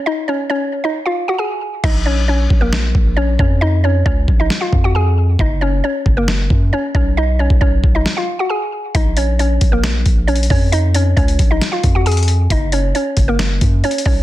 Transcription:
<<
  \new Staff \with { instrumentName = "Synth pluck" } { \time 4/4 \key bes \phrygian \tempo 4 = 135 <ees' ees''>8 <des' des''>8 <des' des''>8. <ees' ees''>8 <f' f''>8 <ges' ges''>16 <aes' aes''>4 | <ees' ees''>8 <des' des''>8 <des' des''>8. <bes bes'>4~ <bes bes'>16 <des' des''>8 <des' des''>8 | <ees' ees''>8 <des' des''>8 <des' des''>8. <ees' ees''>8 <f' f''>8 <ges' ges''>16 <aes' aes''>4 | <ees' ees''>8 <des' des''>8 <des' des''>8. <bes bes'>4~ <bes bes'>16 <des' des''>8 <des' des''>8 |
<dis' dis''>8 <cis' cis''>8 <cis' cis''>8. <dis' dis''>8 <f' f''>8 <fis' fis''>16 <aes' aes''>4 | <ees' ees''>8 <des' des''>8 <des' des''>8. <bes bes'>4~ <bes bes'>16 <des' des''>8 <des' des''>8 | <ees' ees''>8 <des' des''>8 <des' des''>8. <ees' ees''>8 <f' f''>8 <ges' ges''>16 <aes' aes''>4 | <ees' ees''>8 <des' des''>8 <des' des''>8. <bes bes'>4~ <bes bes'>16 <des' des''>8 <des' des''>8 | }
  \new Staff \with { instrumentName = "808-style bass" } { \clef bass \time 4/4 \key bes \phrygian r1 | bes,,4. bes,,4 bes,,4 f,8~ | f,4 des,8 bes,,8 r8 f,4. | ges,,4 r8 ges,,4 ges,8 r8 ces,8~ |
ces,8. b,,16 b,,8 b,,8 r2 | bes,,4. bes,,4 bes,,4 f,8~ | f,4 des,8 bes,,8 r8 f,4. | ges,,4 r8 ges,,4 ges,8 r8 ces,8 | }
  \new DrumStaff \with { instrumentName = "Drums" } \drummode { \time 4/4 r4 r4 r4 r4 | <cymc bd>4 r8 bd8 sn8 bd8 r8 bd8 | r4 bd8 bd8 sn8 bd8 r4 | bd4 r8 bd8 sn8 bd8 r8 bd8 |
r8. bd16 bd8 bd8 sn4 r4 | <hh bd>8 hh8 hh8 <hh bd>8 <hh sn>8 <hh bd>8 \tuplet 3/2 { hh16 hh16 hh16 <hho bd>16 r16 r16 } | hh8 hh8 <hh bd>16 hh16 <hh bd>8 <hh sn>8 <hh bd>8 hh32 hh32 hh32 hh32 hh8 | <hh bd>8 hh8 hh8 <hh bd>8 <hh sn>8 <hh bd>8 \tuplet 3/2 { hh16 hh16 hh16 <hho bd>16 r16 r16 } | }
>>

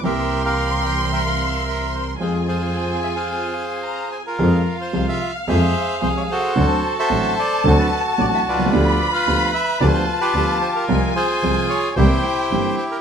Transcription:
<<
  \new Staff \with { instrumentName = "Violin section" } { \time 4/4 \key f \minor \tempo 4 = 111 c'''1 | aes''2. bes''8 aes''8 | f''1 | a''1 |
b''2 a''2 | aes''2 g''4. r8 | }
  \new Staff \with { instrumentName = "Bandoneon" } { \time 4/4 \key f \minor << { e''8. f''8. g''8 g''16 f''8. e''8 c''16 bes'16 | c''8 c''4 e''16 f''4.~ f''16 c''16 bes'16~ | bes'8. c''8 e''8 f''16 e''4 c''16 des''16 c''8~ | c''8. e''8. d''8 c''16 b'8 a'16 d''16 e''16 d''8~ |
d''8. f''8. e''8 d''16 c''8 b'8. c''16 bes'16~ | bes'8 c''4 des''8 c''4. c''16 bes'16 | } \\ { <g' bes'>8. bes'4~ bes'16 <bes' e''>16 bes'4.~ bes'16 | <f' aes'>8 <f' aes'>4~ <f' aes'>16 <aes' c''>2 f'16~ | f'4.~ f'16 r16 <aes' c''>4. <ges' a'>8~ | <ges' a'>8. <a' c''>4~ <a' c''>16 <fis' a'>4. <f' b'>8~ |
<f' b'>8. b'4~ b'16 <f' b'>8. <f' g'>4 f'16~ | f'8 <f' aes'>4. <e' g'>2 | } >> }
  \new Staff \with { instrumentName = "String section" } { \time 4/4 \key f \minor <e c' bes'>1 | <c' f' aes'>1 | r1 | r1 |
r1 | r1 | }
  \new Staff \with { instrumentName = "Upright piano" } { \clef bass \time 4/4 \key f \minor <c, c e bes c' g'>1 | <f, f aes c' aes'>1 | <f, f aes c' aes'>8 r8 <c, c f aes c' aes'>8 r8 <f, f aes c' aes'>8 r8 <c, c f aes c' aes'>8 r8 | <d, d fis c' d' a'>8 r8 <a,, a, fis c' d' a'>8 r8 <d, d fis c' d' a'>8 r8 <a,, a, fis c' d' a'>8 r32 b,,32 c,32 des,32 |
<d, d f b d' g'>8 r8 <d, d f b d' g'>8 r8 <d, d f b d' g'>8 r8 <d, d f b d' g'>8 r8 | <c, c f aes c' aes'>8 r8 <c, c f aes c' aes'>8 r8 <c, c e bes c' g'>8 r8 <g,, g, e bes c' g'>8 r8 | }
  \new Staff \with { instrumentName = "Double bass" } { \clef bass \time 4/4 \key f \minor c,1 | f,2 r2 | f,8 r8 c,8 r8 f,8 r8 c,8 r8 | d,8 r8 a,,8 r8 d,8 r8 a,,8 c,8 |
d,8 r8 d,8 r8 d,8 r8 d,8 r8 | c,8 r8 c,8 r8 c,8 r8 g,,8 r8 | }
>>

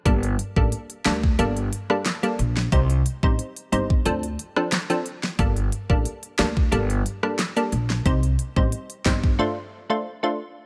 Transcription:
<<
  \new Staff \with { instrumentName = "Synth stab" } { \time 4/4 \key g \minor \tempo 4 = 90 <g bes d' a'>16 r8 <g bes d' a'>8. <g bes d' a'>8 <g bes d' a'>16 r8 <g bes d' a'>16 r16 <g bes d' a'>16 r8 | <g c' ees' c''>16 r8 <g c' ees' c''>8. <g c' ees' c''>8 <f c' d' a'>16 r8 <f c' d' a'>16 r16 <f c' d' a'>16 r8 | <g bes d' a'>16 r8 <g bes d' a'>8. <g bes d' a'>8 <g bes d' a'>16 r8 <g bes d' a'>16 r16 <g bes d' a'>16 r8 | <g c' ees' c''>16 r8 <g c' ees' c''>8. <g c' ees' c''>8 <a d' f' c''>16 r8 <a d' f' c''>16 r16 <a d' f' c''>16 r8 | }
  \new Staff \with { instrumentName = "Upright bass" } { \clef bass \time 4/4 \key g \minor g,,8 r16 a,,16 r8 d,8 g,,8 r4 bes,,8 | c,8 r16 a,,16 r8 g,,8 d,8 r4. | g,,8 r16 a,,16 r8 d,8 g,,8 r4 bes,,8 | c,8 r16 a,,16 r8 g,,8 r2 | }
  \new DrumStaff \with { instrumentName = "Drums" } \drummode { \time 4/4 <hh bd>16 hh16 hh16 bd16 hh16 hh16 <hc hh sn>16 bd16 hh16 hh16 hh16 ss16 <hc hh sn>16 hh16 hh16 sn16 | <hh bd>16 hh16 hh16 bd16 hh16 hh16 hh16 bd16 hh16 hh16 hh16 ss16 <hc hh sn>16 hh16 hh16 sn16 | <hh bd>16 hh16 hh16 bd16 hh16 hh16 <hc hh sn>16 bd16 hh16 hh16 hh16 ss16 <hc hh sn>16 hh16 hh16 sn16 | <hh bd>16 hh16 hh16 bd16 hh16 hh16 <hc hh bd sn>16 bd16 r4 r4 | }
>>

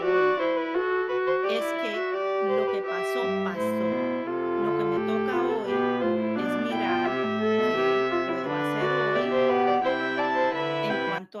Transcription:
<<
  \new Staff \with { instrumentName = "Violin" } { \time 4/4 \key c \major \tempo 4 = 86 r1 | r1 | r1 | r8 d''8 e''8 fis''8 g''8 a''8 e''8 g''8 | }
  \new Staff \with { instrumentName = "Violin" } { \time 4/4 \key c \major d''8 c''16 b'16 a'8 b'16 c''16 d''8 e''8 d''8 c''16 b'16 | e''4 c''4 a'2 | b'8 c''8 d''8 g''8 e''2 | b'4 d''16 c''16 b'16 d''16 c''16 e''16 d''16 c''16 b'4 | }
  \new Staff \with { instrumentName = "Viola" } { \time 4/4 \key c \major fis'8 e'8 fis'8 fis'8 g'16 e'8 fis'16 g'4 | g'4 e'4 f'4 g'8 f'16 a'16 | g'8 f'16 e'16 d'8 e'16 f'16 g'8 a'8 g'8 f'16 e'16 | d'8 fis'8 g'4 e'2 | }
  \new Staff \with { instrumentName = "Cello" } { \clef bass \time 4/4 \key c \major r1 | r8 g,8 a,8 b,8 c8 d8 a,8 c8 | b,8 a,8 b,8 b,8 c16 a,8 b,16 c4 | d4 b,4 c4 d8 c16 e16 | }
>>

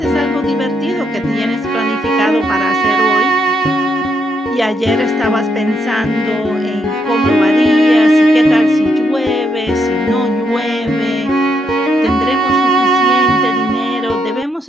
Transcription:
<<
  \new Staff \with { instrumentName = "Steel-string acoustic guitar" } { \time 6/8 \key ees \minor \tempo 4. = 50 << { <des' ges' bes'>8 bes'4 des'8 ges'8 bes'8 | des'8 des'4 des'8 des'8 bes'8 | <des' ges' aes'>8 aes'4 des'8 ges'8 aes'8 | <des' ges' aes'>8 aes'4 des'8 ges'8 aes'8 |
<des' ges' bes'>8 bes'4 des'8 ges'8 bes'8 | des'8 des'4 des'8 des'8 bes'8 | } \\ { <ees, ees>4. ees4 r8 | ees,4 r8 ees4 r8 | aes,4 r8 ees4 r8 | aes,4 r8 ees4 r8 |
ees,4 r8 ees4 r8 | ees,4 r8 ees4 r8 | } >> }
  \new Staff \with { instrumentName = "Cello" } { \time 6/8 \key ees \minor bes8 aes8 bes8 bes8 des'8 des'16 ees'16 | ges'2~ ges'8 r8 | bes8 aes8 bes8 bes8 aes8 ces'16 des'16 | ees'2~ ees'8 r8 |
bes8 aes8 bes8 bes8 des'8 des'16 ees'16 | ges'2~ ges'8 r8 | }
>>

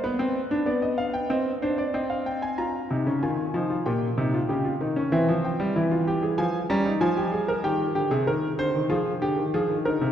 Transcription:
<<
  \new Staff \with { instrumentName = "Grand piano" } { \time 4/4 \key f \minor \tempo 4 = 95 << { b'4 d''16 ees''16 f''16 g''16 ees''8 c''16 d''16 ees''16 f''16 g''16 aes''16 | bes''4 aes''4 g''2 | e''8 g''4. aes''8 bes''8 aes''4 | g''8 g'16 aes'16 bes'8 c''8 f'8 g'8 aes'8 bes'8 | } \\ { b16 c'8 d'16 b4 c'8 d'8 c'4 | f'8 ees'16 des'16 f'8 ees'16 f'16 g'8 ees'16 f'16 g'16 f'16 ees'16 des'16 | c'4 e'16 f'16 g'16 aes'16 f'8 des'16 ees'16 f'16 g'16 aes'16 bes'16 | g'2 aes'8 r8 f'8 ees'8 | } >> }
  \new Staff \with { instrumentName = "Grand piano" } { \clef bass \time 4/4 \key f \minor r1 | r8 c16 des16 ees8 f8 bes,8 c8 des8 ees8 | e16 f8 g16 e4 f8 g8 f4 | ees8 d16 c16 ees8 d16 ees16 f8 d16 ees16 f16 ees16 d16 c16 | }
>>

